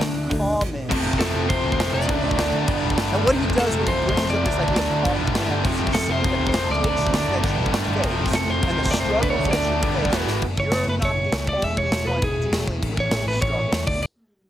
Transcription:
Already playing: lead electric guitar D4
0.00 picked electric bass D2, overdriven electric guitar D3 A3, snare, open hi-hat
0.13 picked electric bass D2
0.30 picked electric bass D2, overdriven electric guitar D3 A3, kick, open hi-hat
0.61 kick, crash
0.89 picked electric bass F1, overdriven electric guitar F2 C3 F3 A3 C4, kick, crash
1.04 picked electric bass F1
1.13 kick
1.19 picked electric bass F1, overdriven electric guitar F2 C3 F3 A3 C4, lead electric guitar A4, snare, crash
1.34 picked electric bass F1
1.48 picked electric bass F1, overdriven electric guitar F2 C3 F3 A3 C4, lead electric guitar C5, kick, crash
1.65 picked electric bass D2
1.72 lead electric guitar C5, kick
1.78 picked electric bass F1, overdriven electric guitar F2 C3 F3 A3 C4, snare, crash
1.93 picked electric bass F1, lead electric guitar D5
2.08 picked electric bass D2, overdriven electric guitar D3 F#3 A3 D4, kick, crash
2.24 picked electric bass D2
2.31 kick
2.36 picked electric bass D2, overdriven electric guitar D3 F#3 A3 D4, snare, crash
2.52 picked electric bass D2
2.65 picked electric bass G1, overdriven electric guitar G2 D3 G3 B3 D4, kick, crash
2.83 picked electric bass E1
2.90 kick
2.94 picked electric bass G1, overdriven electric guitar G2 D3 G3 B3 D4, snare, crash
3.12 picked electric bass G1
3.24 picked electric bass F1, overdriven electric guitar F2 C3 F3 A3 C4, kick, crash
3.42 picked electric bass F1
3.50 kick
3.54 picked electric bass F1, overdriven electric guitar F2 C3 F3 A3 C4, snare, crash
3.61 lead electric guitar A4
3.71 picked electric bass F1
3.84 picked electric bass F1, overdriven electric guitar F2 C3 F3 A3 C4, lead electric guitar C5, kick, crash
4.00 picked electric bass D2
4.09 lead electric guitar C5, kick
4.14 picked electric bass F1, overdriven electric guitar F2 C3 F3 A3 C4, snare, crash
4.30 picked electric bass F1, lead electric guitar D5
4.44 picked electric bass D2, overdriven electric guitar D3 F#3 A3 D4, kick, crash
4.59 picked electric bass D2
4.68 kick
4.72 picked electric bass D2, overdriven electric guitar D3 F#3 A3 D4, snare, crash
4.90 picked electric bass D2
5.03 picked electric bass G1, overdriven electric guitar G2 D3 G3 B3 D4, kick, crash
5.19 picked electric bass E1
5.27 kick
5.33 picked electric bass G1, overdriven electric guitar G2 D3 G3 B3 D4, snare, crash
5.49 picked electric bass G1
5.63 picked electric bass F1, overdriven electric guitar F2 C3 F3 A3 C4, kick, crash
5.78 picked electric bass F1
5.87 kick
5.93 picked electric bass F1, overdriven electric guitar F2 C3 F3 A3 C4, lead electric guitar A4, snare, crash
6.08 picked electric bass F1, lead electric guitar C5
6.23 picked electric bass F1, overdriven electric guitar F2 C3 F3 A3 C4, kick, crash
6.38 picked electric bass D2
6.47 lead electric guitar C5, kick
6.53 picked electric bass F1, overdriven electric guitar F2 C3 F3 A3 C4, snare, crash
6.68 picked electric bass C#2, lead electric guitar D5
6.83 picked electric bass D2, overdriven electric guitar D3 F#3 A3 D4, kick, crash
6.99 picked electric bass D2
7.07 kick
7.13 picked electric bass D2, overdriven electric guitar D3 F#3 A3 D4, snare, crash
7.28 picked electric bass F#1
7.43 picked electric bass G1, overdriven electric guitar G2 D3 G3 B3 D4, kick, crash
7.58 picked electric bass E1
7.66 kick
7.71 picked electric bass G1, overdriven electric guitar G2 D3 G3 B3 D4, snare, crash
7.88 picked electric bass G1
8.01 picked electric bass F1, overdriven electric guitar F2 C3 F3 A3 C4, kick, crash
8.17 picked electric bass F1
8.26 kick
8.30 picked electric bass F1, overdriven electric guitar F2 C3 F3 A3 C4, snare, crash
8.35 lead electric guitar A4
8.47 picked electric bass F1, lead electric guitar C5
8.60 picked electric bass F1, overdriven electric guitar F2 C3 F3 A3 C4, kick, crash
8.77 picked electric bass D2
8.86 kick
8.91 picked electric bass F1, overdriven electric guitar F2 C3 F3 A3 C4, lead electric guitar D5, snare, crash
9.00 lead electric guitar C5
9.07 picked electric bass C2
9.21 picked electric bass D2, overdriven electric guitar D3 F#3 A3 D4, lead electric guitar B4, kick, crash
9.30 lead electric guitar C#5
9.38 picked electric bass D2
9.45 kick
9.51 picked electric bass D2, overdriven electric guitar D3 F#3 A3 D4, lead electric guitar D5, snare, crash
9.68 picked electric bass D2
9.81 picked electric bass G1, overdriven electric guitar G2 D3 G3 B3 D4, kick, crash
9.97 picked electric bass D2
10.05 kick
10.11 picked electric bass E1, overdriven electric guitar E2 B2 E3 G#3 B3 E4, snare, crash
10.27 picked electric bass G#1, snare
10.42 picked electric bass F#1, kick, crash
10.57 picked electric bass F#1, lead electric guitar C#5, kick
10.71 picked electric bass F#1, snare, crash
10.87 picked electric bass F#1, lead electric guitar B4
11.02 picked electric bass F#1, lead electric guitar C#5, kick, crash
11.32 picked electric bass C#2, snare, crash
11.47 lead electric guitar D5, kick
11.62 picked electric bass E1, lead electric guitar E5, kick, crash
11.77 picked electric bass E1, lead electric guitar C#5, kick
11.91 picked electric bass E1, snare, crash
12.05 picked electric bass E1, lead electric guitar A4 B4
12.22 picked electric bass E1, lead electric guitar G#4, kick, crash
12.51 picked electric bass E1, snare, crash
12.67 picked electric bass E1, kick
12.83 picked electric bass A1, kick, crash
12.97 picked electric bass A1, lead electric guitar C#5, kick
13.11 picked electric bass A1, snare, crash
13.26 picked electric bass A1, lead electric guitar B4
13.41 picked electric bass A1, lead electric guitar C#5, kick, crash
13.72 picked electric bass E2, snare, crash
13.87 picked electric bass D2, lead electric guitar D5, kick
14.02 picked electric bass D2, lead electric guitar D5, crash

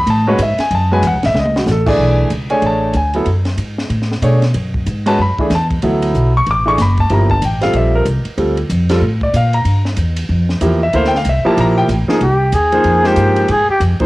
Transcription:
0.07 upright bass A2, grand piano A5, ride
0.27 grand piano G#3 C#4 F#4 B4 C#5
0.39 upright bass G#2, grand piano E5, hi-hat pedal, ride
0.58 grand piano G#5, muted upright bass stroke, snare, ride
0.71 upright bass F#2, ride
0.75 grand piano A5
0.91 grand piano G#3 C#4 F#4 B4 G#5
1.02 upright bass E2, hi-hat pedal, ride
1.07 grand piano F#5
1.13 upright bass C#2
1.23 upright bass A1, grand piano E5, snare, ride
1.34 upright bass C#2, snare
1.39 grand piano D#5
1.46 high tom
1.56 grand piano F#4, snare
1.66 upright bass A1, snare, hi-hat pedal
1.71 grand piano A4
1.86 grand piano E3 A3 D4 G#4 D5, kick, crash
1.98 upright bass B1
2.30 upright bass C#2, hi-hat pedal, ride
2.50 grand piano A3 D4 G#4 C#5 G#5, ride
2.62 upright bass A1, ride
2.67 grand piano A5
2.93 upright bass D2, grand piano G#5, hi-hat pedal, ride
3.13 grand piano F#3 B3 E4 A4, ride
3.26 upright bass F#2, ride
3.45 snare, ride
3.57 upright bass G#2, hi-hat pedal, ride
3.78 snare
3.90 upright bass A2, ride
4.02 snare
4.11 snare
4.22 upright bass B2, grand piano A3 D4 G#4 C#5, hi-hat pedal, ride
4.42 snare, ride
4.54 upright bass F#2, ride
4.74 kick
4.86 upright bass G#2, hi-hat pedal, ride
5.06 grand piano G#3 C#4 F#4 B4 A5, ride
5.19 upright bass F#2, grand piano B5
5.38 grand piano E3 A3 D4 G#4, muted upright bass stroke, kick
5.50 upright bass E2, snare, hi-hat pedal, ride
5.55 grand piano A5
5.70 kick, ride
5.82 upright bass D2, grand piano F#3 B3 E4 A4, ride
6.02 ride
6.14 upright bass B1, hi-hat pedal
6.37 grand piano C#6
6.46 upright bass A1, ride
6.51 grand piano D6
6.66 grand piano E3 A3 D4 G#4 C#6
6.78 upright bass F#1, grand piano B5, snare, hi-hat pedal, ride
6.97 grand piano A5, kick, ride
7.10 upright bass G1, grand piano F3 A#3 E4 G4, ride
7.14 grand piano A#5
7.30 grand piano A5, kick
7.42 upright bass A1, grand piano G5, hi-hat pedal, ride
7.61 grand piano G3 C4 F4 A4 F5, snare, ride
7.73 upright bass A#1, grand piano E5, ride
7.95 grand piano A#4
8.05 upright bass C2, hi-hat pedal, ride
8.25 muted upright bass stroke, ride
8.37 upright bass D2, grand piano G3 C4 F4 A4, ride
8.57 ride
8.69 upright bass F2, hi-hat pedal, ride
8.89 grand piano G3 C4 F4 A4, snare, ride
9.01 upright bass A2
9.21 grand piano D5, kick
9.34 upright bass A#2, grand piano F5, hi-hat pedal, ride
9.53 grand piano A#5, ride
9.65 upright bass G2, ride
9.85 snare
9.97 upright bass E2, hi-hat pedal, ride
10.17 ride
10.29 upright bass F2
10.49 snare
10.61 upright bass E2, grand piano F3 A#3 E4 G4, hi-hat pedal, ride
10.83 grand piano E5
10.93 upright bass D2, grand piano A#3 E4 A4 C5 F5, ride
11.04 grand piano G5, snare
11.15 grand piano F5, snare
11.25 upright bass C2, hi-hat pedal, ride
11.29 grand piano E5
11.45 grand piano F3 A#3 E4 G4 A5, muted upright bass stroke
11.57 upright bass A#1, grand piano A#5, ride
11.78 grand piano G5
11.88 upright bass A1, hi-hat pedal, ride
12.08 grand piano F3 A#3 D#4 G#4, muted upright bass stroke, snare
12.21 upright bass C2, trumpet G4, ride
12.52 upright bass D#2, trumpet G#4, hi-hat pedal, ride
12.72 grand piano F3 A#3 D#4 G#4 C5, ride
12.84 upright bass F2, ride
13.04 grand piano F3 G#3 A#3 D#4 C5, trumpet G4, snare
13.16 upright bass G2, hi-hat pedal, ride
13.36 ride
13.48 upright bass G#2, trumpet G#4, ride
13.69 trumpet G4, muted upright bass stroke
13.80 upright bass F2, hi-hat pedal, ride
14.00 grand piano F3 A#3 D#4 G#4 C5, muted upright bass stroke, kick, ride

